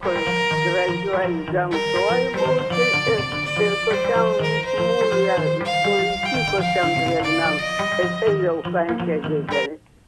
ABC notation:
X:1
M:4/4
L:1/16
Q:"Swing 16ths" 1/4=124
K:Gm
V:1 name="Fiddle"
B12 z2 B2- | B3 c3 d6 d4 | c4 B2 c8 f2- | f3 g3 f4- f d3 e2- |
e4 z8 z2 B2 |]
V:2 name="Clean electric guitar" clef=bass
G, G, F,2 E,2 z F,2 G, F,2 E,2 G,2 | z F,2 G, E, D, F,2 D, C, C, D,2 F,2 z | G, G, F,2 E,2 z F,2 G, F,2 E,2 G,2 | G, F,2 G, E, D, F,2 D, C, C, D,2 F,2 z |
G, G, F,2 E,2 z F,2 B, F,2 E,2 G,2 |]